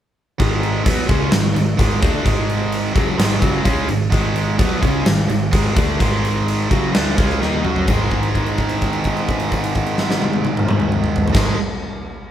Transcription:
0.40 0.83 G#1 medium
0.40 0.85 G#2 medium
0.40 0.86 D#3 loud
0.40 0.86 G#3 loud
0.40 kick medium
0.40 crash medium
0.63 crash medium
0.86 1.08 B1 medium
0.86 1.09 B2 loud
0.86 1.09 F#3 loud
0.86 1.09 B3 loud
0.86 kick loud
0.86 crash medium
1.09 1.31 C#2 loud
1.09 1.32 C#3 loud
1.09 1.32 G#3 medium
1.09 1.33 C#4 loud
1.09 kick loud
1.09 crash medium
1.32 1.54 G#1 medium
1.32 1.51 G#2 medium
1.32 1.51 D#3 medium
1.32 snare loud
1.32 crash medium
1.55 1.78 G#1 medium
1.55 1.74 G#2 medium
1.55 1.74 D#3 medium
1.55 crash medium
1.79 2.01 G#1 medium
1.79 2.01 G#2 medium
1.79 2.02 D#3 loud
1.79 2.02 G#3 loud
1.79 kick loud
1.79 crash medium
2.02 2.24 D2 medium
2.02 2.25 D3 medium
2.02 2.25 A3 medium
2.02 2.25 D4 medium
2.02 kick loud
2.02 crash medium
2.25 2.91 G#1 medium
2.25 2.94 G#2 loud
2.25 2.95 D#3 loud
2.25 2.95 G#3 loud
2.25 kick loud
2.25 crash medium
2.49 crash medium
2.72 crash medium
2.95 3.17 F#1 medium
2.95 3.17 F#2 medium
2.95 3.18 C#3 medium
2.95 3.19 F#3 loud
2.95 kick loud
2.95 crash medium
3.18 3.40 G#1 medium
3.18 3.41 G#2 loud
3.18 3.41 D#3 medium
3.18 3.41 G#3 loud
3.18 snare loud
3.18 crash medium
3.42 3.64 F#1 loud
3.42 3.65 F#2 medium
3.42 3.64 C#3 loud
3.42 3.65 F#3 loud
3.42 kick loud
3.42 crash medium
3.65 3.87 C#2 loud
3.65 3.88 C#3 medium
3.65 3.88 G#3 loud
3.65 3.89 C#4 medium
3.65 kick loud
3.65 crash medium
3.88 4.11 G#1 medium
3.88 4.08 G#2 medium
3.88 4.08 D#3 medium
3.88 crash medium
4.12 4.56 G#1 medium
4.12 4.58 G#2 medium
4.12 4.59 D#3 loud
4.12 4.59 G#3 medium
4.12 kick loud
4.12 crash medium
4.36 crash medium
4.59 4.81 B1 loud
4.59 4.82 B2 loud
4.59 4.82 F#3 loud
4.59 4.82 B3 loud
4.59 kick loud
4.59 crash medium
4.83 5.04 C#2 loud
4.83 5.06 C#3 medium
4.83 5.06 G#3 medium
4.83 5.06 C#4 loud
4.83 kick loud
4.83 crash medium
5.06 5.28 G#1 medium
5.06 5.25 G#2 medium
5.06 5.25 D#3 medium
5.06 snare loud
5.06 crash medium
5.29 5.51 G#1 medium
5.29 5.49 G#2 medium
5.29 5.49 D#3 medium
5.29 crash medium
5.53 5.75 G#1 loud
5.53 5.76 G#2 loud
5.53 5.77 D#3 loud
5.53 5.77 G#3 loud
5.53 kick loud
5.53 crash medium
5.76 5.98 D2 loud
5.76 6.00 D3 loud
5.76 6.00 A3 medium
5.76 6.00 D4 loud
5.76 kick loud
5.76 crash medium
6.00 6.66 G#1 medium
6.00 6.69 G#2 loud
6.00 6.70 D#3 loud
6.00 6.70 G#3 loud
6.00 kick medium
6.00 crash medium
6.25 crash medium
6.48 crash medium
6.70 6.93 F#1 loud
6.70 6.93 F#2 medium
6.70 6.93 C#3 medium
6.70 6.93 F#3 loud
6.70 kick loud
6.70 crash medium
6.94 7.16 D2 medium
6.94 7.16 D3 medium
6.94 7.16 A3 loud
6.94 7.17 D4 loud
6.94 snare loud
6.94 crash medium
7.16 7.40 C#2 loud
7.16 7.40 C#3 loud
7.16 7.40 G#3 loud
7.16 7.40 C#4 loud
7.16 kick loud
7.16 crash medium
7.30 snare soft
7.41 7.63 D#2 medium
7.41 7.63 D#3 medium
7.41 7.64 A#3 medium
7.41 7.64 D#4 loud
7.41 snare medium
7.53 high tom medium
7.64 7.86 F#2 medium
7.64 7.87 F#3 medium
7.64 7.87 C#4 medium
7.64 7.88 F#4 medium
7.64 mid tom loud
7.76 floor tom medium
7.87 11.25 G#1 medium
7.87 11.33 G#2 medium
7.87 11.35 D#3 medium
7.87 kick medium
7.87 crash medium
7.91 11.37 G#3 loud
8.11 kick medium
8.11 crash soft
8.23 crash soft
8.35 kick medium
8.35 crash soft
8.46 crash soft
8.58 kick medium
8.58 crash soft
8.69 crash soft
8.82 kick medium
8.82 crash medium
8.93 crash soft
9.04 kick medium
9.04 crash medium
9.17 crash soft
9.28 kick medium
9.28 crash medium
9.40 crash medium
9.52 kick medium
9.52 crash medium
9.64 crash medium
9.75 kick medium
9.75 crash soft
9.86 crash medium
9.98 snare medium
10.11 snare medium
10.22 high tom medium
10.33 high tom medium
10.45 high tom loud
10.57 mid tom loud
10.68 mid tom loud
10.80 mid tom loud
10.92 mid tom loud
11.04 mid tom loud
11.16 floor tom loud
11.28 floor tom loud
11.33 11.54 G#1 loud
11.33 11.55 G#2 medium
11.33 11.56 D#3 medium
11.33 11.57 G#3 medium
11.33 kick loud
11.33 snare loud
11.33 crash loud

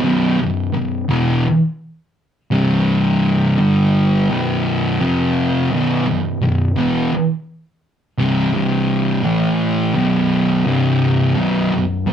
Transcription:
0.02 0.38 B1 loud
0.02 0.38 F#2 loud
0.02 0.38 B2 loud
0.39 0.68 B1 medium
0.39 0.68 F#2 medium
0.73 1.03 B1 medium
0.73 1.03 F#2 medium
1.09 1.44 E2 medium
1.09 1.44 B2 loud
1.09 1.45 E3 loud
2.51 3.57 C2 loud
2.51 3.57 G2 loud
2.51 3.57 C3 loud
3.58 4.28 G2 loud
3.58 4.29 D3 loud
3.58 4.29 G3 loud
4.30 4.99 B1 medium
4.30 5.00 F#2 loud
4.30 5.00 B2 loud
5.00 5.70 F2 loud
5.00 5.70 C3 loud
5.00 5.71 F3 loud
5.71 6.05 B1 loud
5.71 6.05 F#2 loud
5.71 6.06 B2 loud
6.07 6.35 B1 medium
6.07 6.35 F#2 medium
6.41 6.70 B1 medium
6.41 6.70 F#2 medium
6.76 7.11 E2 loud
6.76 7.11 B2 medium
6.76 7.12 E3 loud
8.18 8.52 C2 loud
8.18 8.52 G2 loud
8.18 8.53 C3 loud
8.53 9.22 C2 loud
8.53 9.23 G2 loud
8.53 9.24 C3 loud
9.23 9.94 A2 loud
9.23 9.94 E3 loud
9.23 9.95 A3 loud
9.95 10.64 B1 medium
9.95 10.65 F#2 loud
9.95 10.66 B2 medium
10.65 11.35 C2 loud
10.65 11.36 G2 loud
10.65 11.37 C3 medium
11.36 11.71 B1 loud
11.36 11.71 F#2 loud
11.36 11.72 B2 loud
11.72 12.01 B1 medium
11.72 12.01 F#2 medium
12.07 12.13 B1 medium
12.07 12.13 F#2 medium

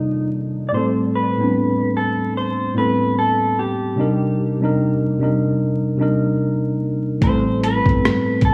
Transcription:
0.00 0.75 C3 medium
0.00 0.75 D#3 medium
0.00 0.73 G3 medium
0.00 0.75 D4 medium
0.00 0.29 D#4 medium
0.00 0.75 D#4 medium
0.00 0.75 F4 medium
0.00 0.75 A4 medium
0.00 0.31 D5 medium
0.69 1.12 A2 medium
0.69 0.74 D5 medium
0.73 1.13 G3 medium
0.73 1.14 A3 medium
0.73 1.14 C4 medium
0.73 1.15 A4 medium
0.73 0.85 C5 medium
1.15 1.96 B4 medium
1.38 2.27 A2 medium
1.38 2.28 G3 medium
1.38 2.29 B3 medium
1.38 2.29 C4 medium
1.43 2.30 D4 medium
1.97 2.34 A4 medium
2.37 2.74 C5 medium
2.74 3.54 A2 medium
2.74 3.55 G3 medium
2.74 3.55 B3 medium
2.74 3.56 C4 medium
2.74 3.15 B4 medium
2.79 3.56 A4 medium
3.19 3.59 A4 medium
3.59 6.38 G4 medium
3.96 4.36 C3 medium
3.96 4.37 G3 medium
3.96 4.37 D4 medium
3.96 4.38 D#4 medium
4.01 4.39 A#4 medium
4.60 5.00 C3 medium
4.60 5.01 G3 medium
4.60 5.01 D4 medium
4.60 5.02 D#4 medium
4.65 5.02 A#4 medium
5.19 5.74 C3 medium
5.19 5.74 G3 medium
5.19 5.75 D4 medium
5.19 5.75 D#4 medium
5.24 5.76 A#4 medium
5.97 6.78 C3 medium
5.97 6.78 G3 medium
5.97 6.79 D4 medium
5.97 6.80 D#4 medium
6.02 6.80 A#4 medium
7.21 7.78 A1 loud
7.21 7.61 A2 medium
7.21 7.62 G3 medium
7.21 7.62 A3 medium
7.21 7.63 C4 medium
7.21 7.64 C5 loud
7.21 kick loud
7.21 closed hi-hat medium
7.26 7.64 A4 loud
7.63 8.45 B4 loud
7.63 closed hi-hat medium
7.85 8.01 G1 loud
7.85 8.54 A2 medium
7.85 8.54 G3 medium
7.85 8.54 B3 medium
7.85 8.54 C4 medium
7.85 kick medium
7.89 8.54 A4 medium
7.89 closed hi-hat soft
8.05 cross-stick loud
8.05 closed hi-hat medium
8.41 8.54 A1 medium
8.41 8.54 A4 loud
8.41 kick medium
8.41 closed hi-hat medium

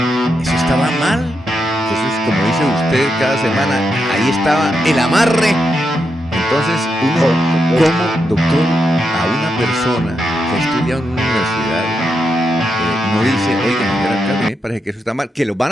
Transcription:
0.00 0.25 B2 loud
0.25 0.44 E2 medium
0.47 0.85 E2 medium
0.87 1.08 D3 loud
1.09 1.40 E2 medium
1.47 2.29 A2 medium
2.30 2.90 E2 medium
2.92 3.51 A2 medium
3.51 3.88 G2 medium
3.92 4.12 B2 medium
4.12 4.72 G2 loud
4.72 5.32 E2 medium
5.34 5.71 E2 medium
5.73 5.94 D3 loud
5.95 6.25 E2 medium
6.33 7.14 A2 medium
7.16 7.75 E2 medium
7.77 8.13 A2 medium
8.15 8.32 E2 medium
8.37 8.96 E2 medium
8.98 9.57 A2 loud
9.58 9.95 B2 medium
9.97 10.14 E2 medium
10.18 10.55 E2 medium
10.56 10.78 D3 loud
10.79 11.09 E2 medium
11.18 11.99 A2 medium
11.98 12.59 E2 medium
12.59 13.19 A2 medium
13.21 13.58 G2 medium
13.59 13.80 B2 medium
13.79 14.40 G2 medium
14.42 14.48 E2 loud

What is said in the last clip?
eso estaba mal? Que eso es como dice usted cada semana, ahí estaba el amarre. Entonces, uno, como doctor, a una persona que ha estudiado en una universidad, eh, no dice, oiga, señor alcalde, me parece que eso está mal, que los van